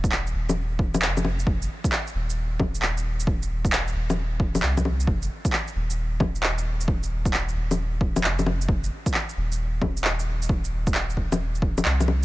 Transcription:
0.00 0.33 D#1 medium
0.00 kick loud
0.04 shaker medium
0.12 clap loud
0.27 shaker soft
0.34 1.03 D#1 medium
0.49 low bongo medium
0.49 shaker medium
0.79 kick loud
0.94 low bongo medium
0.94 shaker medium
1.02 1.46 F1 medium
1.02 clap loud
1.17 low bongo soft
1.17 shaker soft
1.25 low bongo soft
1.39 shaker medium
1.47 1.68 F1 medium
1.47 kick loud
1.62 shaker soft
1.84 kick loud
1.84 shaker medium
1.92 clap loud
2.07 shaker soft
2.14 3.94 D#1 medium
2.30 shaker medium
2.60 kick loud
2.60 low bongo medium
2.75 shaker medium
2.82 clap loud
2.97 shaker soft
3.20 shaker medium
3.27 kick loud
3.42 shaker soft
3.65 kick loud
3.65 shaker soft
3.73 clap loud
3.88 shaker soft
3.95 4.62 D#1 medium
4.10 low bongo medium
4.10 shaker medium
4.40 kick loud
4.55 low bongo medium
4.55 shaker medium
4.62 5.07 C2 medium
4.62 clap loud
4.77 kick medium
4.77 low bongo soft
4.77 shaker soft
4.85 low bongo soft
5.00 shaker medium
5.07 5.29 F1 medium
5.07 kick loud
5.22 shaker soft
5.45 kick loud
5.45 shaker soft
5.53 clap loud
5.68 shaker soft
5.75 7.55 D#1 medium
5.90 shaker soft
6.20 kick loud
6.20 low bongo medium
6.35 shaker medium
6.43 clap medium
6.58 shaker soft
6.81 shaker medium
6.88 kick loud
7.03 shaker soft
7.25 kick loud
7.25 shaker soft
7.33 clap loud
7.49 shaker soft
7.55 8.25 D#1 medium
7.71 low bongo medium
7.71 shaker medium
8.01 kick loud
8.16 low bongo medium
8.16 shaker soft
8.24 8.68 F1 loud
8.24 clap medium
8.39 low bongo soft
8.39 shaker soft
8.46 low bongo soft
8.61 shaker medium
8.69 8.90 F1 loud
8.69 kick loud
8.84 shaker soft
9.06 kick medium
9.06 shaker medium
9.14 clap loud
9.29 shaker soft
9.37 11.16 D#1 medium
9.52 shaker medium
9.82 kick medium
9.82 low bongo medium
9.97 shaker medium
10.04 clap medium
10.19 shaker soft
10.42 shaker medium
10.49 kick loud
10.64 shaker soft
10.87 kick loud
10.87 shaker medium
10.95 clap loud
11.10 shaker soft
11.17 11.84 D#1 medium
11.17 kick medium
11.32 low bongo medium
11.32 shaker medium
11.55 shaker soft
11.62 kick medium
11.78 low bongo medium
11.78 shaker medium
11.85 12.25 C2 medium
11.85 clap medium
12.00 low bongo soft
12.00 shaker soft
12.08 low bongo medium

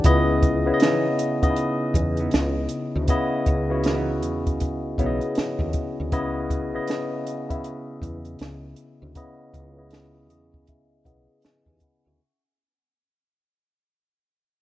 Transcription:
0.04 0.70 C#2 medium
0.04 0.53 C#3 medium
0.04 0.53 B3 medium
0.04 0.53 E4 medium
0.04 0.54 D#5 loud
0.04 kick medium
0.04 closed hi-hat medium
0.43 kick medium
0.43 closed hi-hat medium
0.66 1.24 C#3 medium
0.66 1.25 B3 medium
0.66 1.25 E4 medium
0.66 0.71 C#5 medium
0.74 1.28 D#5 medium
0.80 1.06 E3 medium
0.80 1.07 B3 medium
0.80 1.07 D#4 medium
0.80 snare medium
0.80 closed hi-hat medium
1.19 closed hi-hat medium
1.42 2.63 C#3 medium
1.42 2.64 B3 medium
1.42 1.47 D#4 medium
1.42 2.64 D#5 medium
1.42 kick medium
1.42 closed hi-hat soft
1.50 2.67 E4 medium
1.56 closed hi-hat medium
1.94 2.27 E2 medium
1.94 kick medium
1.94 closed hi-hat medium
2.17 2.32 E3 soft
2.17 2.31 B3 soft
2.17 2.31 D#4 soft
2.17 closed hi-hat soft
2.31 2.66 C#2 medium
2.31 snare loud
2.31 closed hi-hat medium
2.69 closed hi-hat medium
2.95 3.07 D2 medium
3.08 3.57 C#3 medium
3.08 3.57 B3 medium
3.08 3.57 E4 medium
3.08 3.58 D#5 loud
3.08 kick medium
3.08 closed hi-hat medium
3.46 4.24 C#2 medium
3.46 kick medium
3.46 closed hi-hat medium
3.70 4.77 C#3 medium
3.70 4.77 B3 medium
3.70 4.77 E4 medium
3.70 4.78 F#4 medium
3.84 4.10 E3 medium
3.84 4.10 B3 medium
3.84 4.11 D#4 medium
3.84 snare medium
3.84 closed hi-hat medium
4.23 4.62 E2 medium
4.23 closed hi-hat medium
4.47 kick medium
4.47 closed hi-hat soft
4.60 4.94 C#2 medium
4.60 kick medium
4.60 closed hi-hat medium
4.98 5.19 B1 medium
4.98 5.95 C#3 medium
4.98 5.19 E3 medium
4.98 5.96 B3 medium
4.98 5.20 B3 medium
4.98 5.20 D#4 medium
4.98 5.96 E4 medium
4.98 5.07 C#5 medium
4.98 kick medium
4.98 closed hi-hat medium
5.06 5.99 D#5 medium
5.21 closed hi-hat soft
5.35 muted fretless electric bass stroke soft
5.35 snare loud
5.35 closed hi-hat medium
5.59 5.72 D#2 medium
5.59 kick medium
5.73 kick medium
5.73 closed hi-hat medium
6.00 6.13 D2 medium
6.12 6.78 C#2 medium
6.12 6.60 C#3 medium
6.12 6.61 B3 medium
6.12 6.61 E4 medium
6.12 6.61 D#5 medium
6.12 kick medium
6.12 closed hi-hat medium
6.50 kick medium
6.50 closed hi-hat soft
6.74 7.32 C#3 medium
6.74 7.32 B3 medium
6.74 7.33 E4 medium
6.74 7.33 D#5 medium
6.87 snare medium
6.87 closed hi-hat medium
7.27 closed hi-hat medium
7.49 8.71 C#3 medium
7.49 8.71 B3 medium
7.49 8.71 E4 medium
7.49 8.72 E5 medium
7.49 kick medium
7.49 closed hi-hat soft
7.64 closed hi-hat medium
8.02 8.35 E2 medium
8.02 kick medium
8.02 closed hi-hat medium
8.25 closed hi-hat soft
8.39 8.73 C#2 medium
8.39 snare medium
8.39 closed hi-hat medium
8.76 closed hi-hat medium
9.02 9.14 D2 medium
9.15 9.64 C#3 medium
9.15 9.65 B3 medium
9.15 9.65 E4 medium
9.15 9.65 D#5 loud
9.15 kick medium
9.15 closed hi-hat medium
9.54 10.31 C#2 medium
9.54 kick medium
9.54 closed hi-hat soft
9.77 10.84 C#3 medium
9.77 10.85 B3 medium
9.77 10.85 E4 medium
9.77 10.29 D#5 medium
9.91 snare medium
9.91 closed hi-hat medium
10.30 10.69 E2 medium
10.30 10.65 D#5 medium
10.30 closed hi-hat medium
10.54 kick medium
10.67 11.01 C#2 medium
10.67 11.03 E5 medium
10.67 kick medium
10.67 closed hi-hat medium
11.05 11.26 B1 medium
11.05 12.02 C#3 medium
11.05 12.03 B3 medium
11.05 12.03 E4 medium
11.05 11.44 D#5 medium
11.05 11.41 F#5 medium
11.05 kick medium
11.05 closed hi-hat soft
11.42 11.67 G#5 medium
11.42 muted fretless electric bass stroke soft
11.42 snare medium
11.42 closed hi-hat medium
11.66 11.79 D#2 medium
11.66 11.82 B4 soft
11.66 11.81 G#5 soft
11.66 kick medium
11.80 12.05 D#5 soft
11.80 12.17 F#5 medium
11.80 12.05 B5 medium
11.80 kick medium
11.80 closed hi-hat medium
12.06 12.18 D2 medium
12.06 12.42 E5 soft
12.06 12.42 C#6 medium

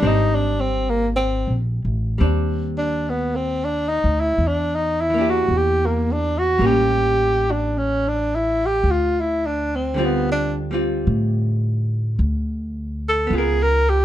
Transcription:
0.00 1.44 G#1 medium
0.00 2.17 G3 soft
0.00 2.19 C4 soft
0.04 2.20 D4 soft
0.04 0.37 D#4 medium
0.35 0.62 D4 medium
0.61 0.91 C4 medium
0.90 1.09 A#3 medium
1.16 1.59 C4 medium
1.47 1.81 A#1 soft
1.85 2.18 A1 medium
2.18 4.01 D#2 medium
2.18 4.38 G3 soft
2.18 4.39 C4 soft
2.18 4.39 D4 soft
2.78 3.11 D4 medium
3.10 3.37 B3 medium
3.36 3.66 C4 medium
3.65 3.90 D4 medium
3.89 4.22 D#4 medium
4.04 4.36 D2 medium
4.20 4.49 E4 medium
4.38 5.45 E2 medium
4.48 4.77 D4 medium
4.75 5.02 D#4 medium
5.01 5.31 E4 medium
5.10 6.58 E3 soft
5.14 6.60 A#3 soft
5.14 6.62 D4 soft
5.21 6.64 G4 soft
5.30 5.59 F#4 medium
5.48 6.56 E2 medium
5.57 5.87 G4 medium
5.86 6.14 A#3 medium
6.12 6.40 D4 medium
6.39 6.68 F#4 medium
6.58 8.80 A1 medium
6.58 8.84 G3 soft
6.58 8.85 A#3 soft
6.64 8.86 C#4 soft
6.64 7.53 G4 medium
7.51 7.79 D4 medium
7.78 8.10 C#4 medium
8.08 8.37 D4 medium
8.35 8.68 E4 medium
8.66 8.92 G4 medium
8.83 11.03 D2 medium
8.91 9.22 F4 medium
9.20 9.48 E4 medium
9.46 9.77 D4 medium
9.76 10.06 C4 medium
9.94 13.29 D3 soft
9.94 10.70 G3 soft
9.94 10.71 C4 soft
9.99 10.73 F4 soft
10.05 10.31 B3 medium
10.32 10.56 D4 medium
10.71 13.29 G3 soft
10.71 13.26 C4 soft
10.71 13.31 F4 soft
11.07 12.15 A2 medium
12.19 13.26 D2 medium
13.09 13.38 A4 medium
13.27 14.04 C#2 medium
13.27 14.04 B3 soft
13.33 14.04 F4 soft
13.33 13.65 G#4 medium
13.38 14.04 A#4 soft
13.63 13.91 A#4 medium
13.89 14.04 G4 medium

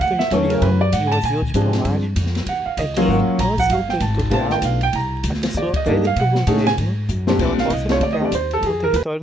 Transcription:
0.00 0.30 D2 medium
0.00 0.19 F#5 medium
0.00 kick soft
0.00 ride medium
0.19 0.31 E5 medium
0.19 snare medium
0.31 0.61 E2 medium
0.31 0.77 E3 medium
0.31 0.77 F#3 soft
0.31 0.78 A3 medium
0.31 0.78 C#4 medium
0.31 0.50 C#5 medium
0.31 kick soft
0.31 hi-hat pedal soft
0.31 ride medium
0.50 0.62 A#4 medium
0.50 ride soft
0.62 0.92 F#2 medium
0.62 0.81 B4 medium
0.62 kick soft
0.62 ride medium
0.81 0.92 D5 loud
0.92 1.23 G#2 medium
0.92 1.11 F#5 medium
0.92 kick soft
0.92 hi-hat pedal medium
0.92 ride medium
1.07 1.09 G#5 medium
1.12 1.23 A5 loud
1.12 ride soft
1.23 1.53 A#2 medium
1.23 1.82 G#5 medium
1.23 kick soft
1.23 ride medium
1.42 kick medium
1.54 1.84 G#2 medium
1.54 2.01 F3 medium
1.54 2.01 G#3 soft
1.54 2.01 C4 soft
1.54 2.01 D4 medium
1.54 kick soft
1.54 hi-hat pedal medium
1.54 ride medium
1.73 snare soft
1.73 ride soft
1.85 2.15 G2 medium
1.85 kick soft
1.85 ride medium
2.16 2.46 F2 medium
2.16 kick soft
2.16 hi-hat pedal medium
2.16 ride medium
2.26 snare soft
2.35 snare soft
2.35 ride soft
2.46 2.64 D#2 medium
2.46 2.66 F#5 medium
2.46 kick soft
2.46 ride medium
2.66 2.77 F5 medium
2.66 muted upright bass stroke soft
2.77 3.07 C#2 medium
2.77 2.97 D#5 medium
2.77 kick soft
2.77 hi-hat pedal soft
2.77 ride medium
2.96 3.37 F#3 medium
2.96 3.37 A#3 medium
2.96 3.37 C#4 medium
2.96 3.37 F4 medium
2.96 3.09 F5 medium
2.96 ride medium
3.08 3.26 G#1 medium
3.08 3.38 F#5 medium
3.08 kick soft
3.27 muted upright bass stroke soft
3.39 3.69 A#1 medium
3.39 3.58 A#5 medium
3.39 kick soft
3.39 hi-hat pedal medium
3.39 ride medium
3.58 3.70 F#5 loud
3.58 kick medium
3.58 ride soft
3.69 4.00 G1 medium
3.69 3.89 F5 medium
3.69 kick soft
3.69 ride medium
3.89 4.01 G5 medium
3.89 snare soft
4.00 4.30 G#1 medium
4.00 4.30 A5 medium
4.00 kick soft
4.00 hi-hat pedal medium
4.00 ride medium
4.19 kick soft
4.19 ride soft
4.30 4.61 A1 medium
4.30 4.77 A3 medium
4.30 4.77 B3 medium
4.30 4.77 D4 soft
4.30 4.77 F4 medium
4.30 4.51 A5 medium
4.30 kick soft
4.30 ride medium
4.50 4.63 G5 medium
4.50 snare soft
4.62 4.92 B1 medium
4.62 4.82 F5 medium
4.62 kick soft
4.62 hi-hat pedal medium
4.62 ride medium
4.81 4.94 G5 medium
4.81 ride soft
4.93 5.23 C2 medium
4.93 5.23 A#5 medium
4.93 kick soft
4.93 ride medium
5.23 5.54 D2 medium
5.23 kick soft
5.23 hi-hat pedal medium
5.23 ride medium
5.34 snare soft
5.43 snare soft
5.43 ride medium
5.54 5.72 D#2 medium
5.54 5.75 D5 medium
5.54 kick soft
5.74 6.04 D#5 medium
5.74 muted upright bass stroke soft
5.74 kick medium
5.74 ride medium
5.85 6.16 G2 medium
5.85 6.03 A#3 medium
5.85 6.03 D4 medium
5.85 6.03 D#4 medium
5.85 6.04 G4 medium
5.85 hi-hat pedal soft
6.05 6.17 F5 medium
6.05 ride soft
6.16 6.46 B2 medium
6.16 6.64 F#5 medium
6.16 kick soft
6.16 ride medium
6.35 snare soft
6.47 6.77 A2 medium
6.47 6.64 A3 medium
6.47 6.64 C#4 medium
6.47 6.65 D#4 medium
6.47 6.65 G#4 medium
6.47 kick soft
6.47 hi-hat pedal soft
6.47 ride medium
6.57 snare soft
6.66 6.74 G#5 loud
6.66 snare soft
6.66 ride soft
6.78 7.08 G#2 medium
6.78 kick soft
6.78 ride medium
7.09 7.39 F#2 medium
7.09 hi-hat pedal medium
7.27 7.68 A#2 medium
7.27 7.68 A3 medium
7.27 7.68 C4 medium
7.27 7.68 D4 medium
7.27 7.68 G4 medium
7.27 snare medium
7.39 7.69 A#1 medium
7.39 kick medium
7.39 crash medium
7.58 7.71 F5 medium
7.58 snare soft
7.70 8.00 C2 medium
7.70 7.90 D#5 medium
7.70 kick soft
7.70 hi-hat pedal medium
7.70 ride medium
7.89 8.00 A3 medium
7.89 8.00 C4 medium
7.89 8.00 D4 medium
7.89 8.00 F4 medium
7.89 8.02 C#5 medium
7.89 snare soft
7.89 ride soft
8.01 8.31 D2 medium
8.01 8.12 D5 medium
8.01 kick soft
8.01 ride soft
8.13 8.22 D#5 medium
8.20 8.31 A3 medium
8.20 8.31 C4 soft
8.20 8.31 D4 soft
8.20 8.31 G4 medium
8.25 8.33 D5 medium
8.31 8.61 D#2 medium
8.31 8.52 C5 medium
8.31 kick soft
8.31 hi-hat pedal medium
8.31 ride medium
8.51 8.64 A4 medium
8.51 ride soft
8.62 8.92 F2 medium
8.62 8.83 G#4 medium
8.62 kick soft
8.62 ride medium
8.84 8.94 A#4 medium
8.93 9.03 D#2 medium
8.93 9.03 B4 medium
8.93 kick soft
8.93 hi-hat pedal soft
8.93 ride medium

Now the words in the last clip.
territorial e o asilo diplomático é que no asilo territorial a pessoa pede para o governo para que ela possa ficar no território